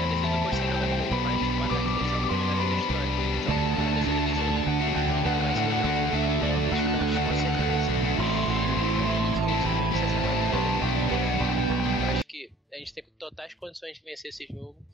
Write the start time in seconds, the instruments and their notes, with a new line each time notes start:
Already playing: fingered electric bass E2, distorted electric guitar A2 E3 A3 C4 E4, clean electric guitar A2 G3 A3 C5, ambient pad G4 C5 A5, felt piano C5, lead electric guitar B5
0.23 distorted electric guitar A2 E3 A3 C4 E4, clean electric guitar E4, felt piano E5, lead electric guitar A5
0.51 fingered electric bass C2, distorted electric guitar A2 E3 A3 C4 E4, clean electric guitar G3, felt piano C5, lead electric guitar G5
0.60 lead electric guitar G5
0.69 lead electric guitar G5
0.76 lead electric guitar G5
0.81 distorted electric guitar A2 E3 A3 C4 E4, clean electric guitar E4, lead electric guitar G5
0.93 lead electric guitar G5
1.00 lead electric guitar G5
1.10 fingered electric bass B1, distorted electric guitar B2 G3 B3 D4, clean electric guitar B3, felt piano B4, ambient pad D5 B5, lead electric guitar B5
1.20 lead electric guitar B5
1.27 lead electric guitar B5
1.36 lead electric guitar B5
1.40 fingered electric bass B1, distorted electric guitar B2 G3 B3 D4, clean electric guitar D4, lead electric guitar B5
1.50 lead electric guitar B5
1.58 lead electric guitar B5
1.66 distorted electric guitar B2, lead electric guitar B5
1.70 fingered electric bass B1, distorted electric guitar G3 B3 D4, clean electric guitar B3, felt piano B4, lead electric guitar D6
1.78 lead electric guitar D6
1.86 lead electric guitar D6
1.94 lead electric guitar D6
1.99 fingered electric bass B1, distorted electric guitar B2 G3 B3 D4, clean electric guitar D4, lead electric guitar D6
2.09 lead electric guitar D6
2.17 lead electric guitar D6
2.24 lead electric guitar D6
2.29 fingered electric bass F#2, distorted electric guitar B2 G3 B3 D4, clean electric guitar B4, felt piano B4, lead electric guitar C6
2.58 distorted electric guitar B2 G3 B3 D4, clean electric guitar G4, felt piano C5, lead electric guitar B5
2.88 fingered electric bass C2, distorted electric guitar B2 G3 B3 D4, clean electric guitar D4, felt piano B4
3.18 distorted electric guitar B2 G3 B3 D4, clean electric guitar G4
3.47 fingered electric bass D2, distorted electric guitar D3 A3 D4 F#4, ambient pad F#4 D5 A5, felt piano D5
3.51 lead electric guitar A5
3.58 lead electric guitar A5
3.66 lead electric guitar A5
3.74 fingered electric bass D2, distorted electric guitar D3 A3, felt piano E5, lead electric guitar A5
3.78 distorted electric guitar D4 F#4, lead electric guitar A5
3.88 overdriven electric guitar F#4, lead electric guitar A5
3.93 overdriven electric guitar A3 D4, lead electric guitar A5
4.03 fingered electric bass D2, distorted electric guitar D3 A3, lead electric guitar A5
4.08 distorted electric guitar D4 F#4, lead electric guitar A5
4.18 lead electric guitar A5
4.26 lead electric guitar A5
4.33 distorted electric guitar D3 A3, felt piano D5, lead electric guitar A5
4.37 distorted electric guitar D4 F#4
4.42 lead electric guitar A5
4.48 overdriven electric guitar D4 F#4, lead electric guitar A5, muted distorted electric guitar stroke
4.53 overdriven electric guitar A3
4.57 lead electric guitar A5
4.64 fingered electric bass D2, lead electric guitar A5
4.68 lead electric guitar F#5
4.79 distorted electric guitar A3 D4 F#4
4.94 fingered electric bass D2, distorted electric guitar D3 A3 D4 F#4, felt piano F#5, lead electric guitar G5
5.09 overdriven electric guitar A3 D4 F#4, muted distorted electric guitar stroke
5.23 fingered electric bass D2, distorted electric guitar D3 A3 D4 F#4, felt piano B4, lead electric guitar F#5
5.34 lead electric guitar F#5
5.39 overdriven electric guitar A3 D4 F#4, lead electric guitar F#5
5.50 distorted electric guitar D3, lead electric guitar F#5
5.54 fingered electric bass A2, distorted electric guitar A3 D4 F#4, lead electric guitar F#5
5.64 distorted electric guitar F#4, lead electric guitar F#5
5.69 distorted electric guitar A3 D4, lead electric guitar F#5
5.82 fingered electric bass D2, distorted electric guitar D3 A3 D4 F#4, felt piano A4, lead electric guitar F#5
6.11 fingered electric bass D2, distorted electric guitar D3 A3 D4 F#4, lead electric guitar E5
6.27 overdriven electric guitar A3 D4 F#4
6.41 fingered electric bass D2, distorted electric guitar D3 A3 D4 F#4, felt piano A4, lead electric guitar D5
6.70 fingered electric bass D2, distorted electric guitar D3 A3 D4 F#4, lead electric guitar F#5
6.80 lead electric guitar F#5
6.86 overdriven electric guitar A3 D4 F#4, lead electric guitar F#5, muted distorted electric guitar stroke
6.95 lead electric guitar F#5
7.01 fingered electric bass D2, felt piano A4, lead electric guitar F#5
7.09 lead electric guitar F#5
7.14 distorted electric guitar A3 D4 F#4, lead electric guitar F#5
7.26 distorted electric guitar D3, lead electric guitar F#5
7.30 fingered electric bass D2, distorted electric guitar A3 D4 F#4, felt piano B4, lead electric guitar F#5
7.40 lead electric guitar F#5
7.45 overdriven electric guitar A3 D4 F#4, lead electric guitar F#5, muted distorted electric guitar stroke
7.55 fingered electric bass D2, distorted electric guitar D3 A3, lead electric guitar F#5
7.60 distorted electric guitar D4 F#4, felt piano A4, lead electric guitar F#5
7.70 lead electric guitar F#5
7.74 overdriven electric guitar A3 D4 F#4, lead electric guitar F#5
7.88 fingered electric bass B1, distorted electric guitar D3 A3 D4 F#4
8.03 distorted electric guitar A3 D4 F#4
8.17 fingered electric bass A1, distorted electric guitar A2 E3 A3 C4 E4, ambient pad G4 C5 A5, felt piano E5, lead electric guitar C6
8.27 lead electric guitar C6
8.35 lead electric guitar C6
8.43 distorted electric guitar E3, lead electric guitar C6
8.47 fingered electric bass A1, distorted electric guitar A3 C4 E4, felt piano F#5, lead electric guitar C6
8.57 lead electric guitar C6
8.62 overdriven electric guitar A3 C4 E4, lead electric guitar C6
8.72 distorted electric guitar A2 E3, lead electric guitar C6
8.77 fingered electric bass A1, distorted electric guitar A3 C4 E4
8.81 lead electric guitar C6
8.88 lead electric guitar C6
8.95 lead electric guitar C6
9.02 distorted electric guitar E3 A3, felt piano E5, lead electric guitar C6
9.06 distorted electric guitar C4 E4, lead electric guitar C6
9.17 overdriven electric guitar E4, lead electric guitar C6, muted distorted electric guitar stroke
9.22 overdriven electric guitar A3 C4, lead electric guitar C6
9.33 fingered electric bass A1, lead electric guitar A5 C6
9.48 distorted electric guitar A3 C4 E4
9.62 fingered electric bass A1, distorted electric guitar E3 A3 C4 E4, felt piano G5, lead electric guitar B5
9.78 overdriven electric guitar A3 C4 E4, muted distorted electric guitar stroke
9.91 fingered electric bass A1, distorted electric guitar A2 E3 A3 C4 E4, felt piano C5, lead electric guitar A5
10.03 lead electric guitar A5
10.09 overdriven electric guitar A3 C4 E4, lead electric guitar A5
10.18 distorted electric guitar E3 A3, lead electric guitar A5
10.23 fingered electric bass A1, distorted electric guitar C4 E4, lead electric guitar A5
10.33 distorted electric guitar C4 E4, lead electric guitar A5
10.38 distorted electric guitar A3, lead electric guitar A5
10.51 fingered electric bass B1, distorted electric guitar B2 G3 B3 D4, felt piano B4, ambient pad D5 B5, lead electric guitar A5
10.80 fingered electric bass B1, distorted electric guitar B2 G3 B3 D4, lead electric guitar G5
10.96 overdriven electric guitar G3 B3 D4
11.09 fingered electric bass B1, distorted electric guitar B2 G3 B3 D4, felt piano B4, lead electric guitar F#5
11.38 fingered electric bass B1, distorted electric guitar B2 G3 B3 D4, lead electric guitar G5
11.49 lead electric guitar G5
11.54 overdriven electric guitar G3 B3 D4, muted distorted electric guitar stroke
11.58 lead electric guitar G5
11.64 lead electric guitar G5
11.70 fingered electric bass B1, felt piano B4, lead electric guitar G5
11.80 distorted electric guitar D4, lead electric guitar G5
11.85 distorted electric guitar G3 B3, lead electric guitar G5
11.94 distorted electric guitar B2, lead electric guitar G5
11.99 fingered electric bass B1, distorted electric guitar G3 B3 D4, felt piano C5, lead electric guitar G5
12.09 lead electric guitar G5
12.13 overdriven electric guitar G3 B3 D4, lead electric guitar G5, muted distorted electric guitar stroke